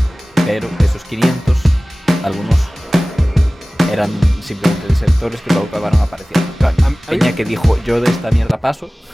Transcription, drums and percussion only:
0.19 ride, tambourine
0.37 snare, clap, ride, tambourine
0.61 snare, ride, tambourine
0.71 snare
0.80 kick, ride, tambourine
1.05 ride, tambourine
1.23 snare, clap, ride, tambourine
1.47 kick, ride, tambourine
1.65 kick, ride, tambourine
1.90 ride, tambourine
2.08 snare, clap, ride, tambourine
2.32 snare, ride, tambourine
2.43 snare
2.51 kick, ride, tambourine
2.76 ride, tambourine
2.94 snare, clap, ride, tambourine
3.18 kick, ride, tambourine
3.36 kick, ride, tambourine
3.61 ride, tambourine
3.79 snare, clap, ride, tambourine
4.03 snare, ride, tambourine
4.14 snare
4.22 kick, ride, tambourine
4.47 ride, tambourine
4.65 snare, clap, ride, tambourine
4.90 kick, ride, tambourine
5.07 kick, ride, tambourine
5.32 ride, tambourine
5.50 snare, clap, ride, tambourine
5.73 snare, ride, tambourine
5.84 snare
5.93 kick, ride, tambourine
6.18 ride, tambourine
6.35 snare, clap, ride, tambourine
6.60 kick, ride, tambourine
6.78 kick, ride, tambourine
7.03 ride, tambourine
7.21 snare, clap, ride, tambourine
7.45 snare, ride, tambourine
7.55 snare
7.64 kick, ride, tambourine
7.89 ride, tambourine
8.06 snare, clap, ride, tambourine
8.31 kick, ride, tambourine

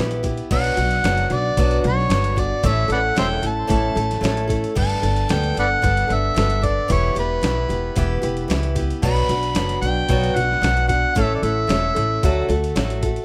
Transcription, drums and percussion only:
0.11 closed hi-hat
0.24 kick, closed hi-hat
0.38 closed hi-hat
0.51 kick, crash
0.64 closed hi-hat
0.77 closed hi-hat
0.91 closed hi-hat
1.04 snare, closed hi-hat
1.17 closed hi-hat
1.30 closed hi-hat
1.57 kick, closed hi-hat
1.71 closed hi-hat
1.84 closed hi-hat
1.99 snare
2.10 snare, closed hi-hat
2.24 closed hi-hat
2.37 kick, closed hi-hat
2.64 kick, closed hi-hat
2.90 closed hi-hat
3.16 snare, closed hi-hat
3.43 closed hi-hat
3.70 kick, closed hi-hat
3.97 closed hi-hat
4.11 snare, closed hi-hat
4.24 snare, closed hi-hat
4.37 closed hi-hat
4.50 kick, closed hi-hat
4.64 closed hi-hat
4.76 kick, crash
4.90 closed hi-hat
5.03 closed hi-hat
5.16 closed hi-hat
5.29 snare, closed hi-hat
5.43 closed hi-hat
5.57 closed hi-hat
5.84 kick, closed hi-hat
5.97 closed hi-hat
6.10 closed hi-hat
6.36 snare, closed hi-hat
6.50 closed hi-hat
6.64 kick, closed hi-hat
6.90 kick, closed hi-hat
7.16 closed hi-hat
7.43 snare, closed hi-hat
7.70 closed hi-hat
7.96 kick, closed hi-hat
8.23 closed hi-hat
8.37 closed hi-hat
8.50 snare, closed hi-hat
8.63 closed hi-hat
8.76 kick, closed hi-hat
8.90 closed hi-hat
9.03 kick, crash
9.17 closed hi-hat
9.29 closed hi-hat
9.43 closed hi-hat
9.55 snare, closed hi-hat
9.69 closed hi-hat
9.83 closed hi-hat
10.09 kick, closed hi-hat
10.23 closed hi-hat
10.37 closed hi-hat
10.51 snare
10.63 snare, closed hi-hat
10.77 closed hi-hat
10.89 kick, closed hi-hat
11.16 kick, closed hi-hat
11.43 closed hi-hat
11.69 snare, closed hi-hat
11.96 closed hi-hat
12.23 kick, closed hi-hat
12.50 closed hi-hat
12.64 closed hi-hat
12.76 snare, closed hi-hat
12.90 closed hi-hat
13.03 kick, closed hi-hat
13.16 closed hi-hat

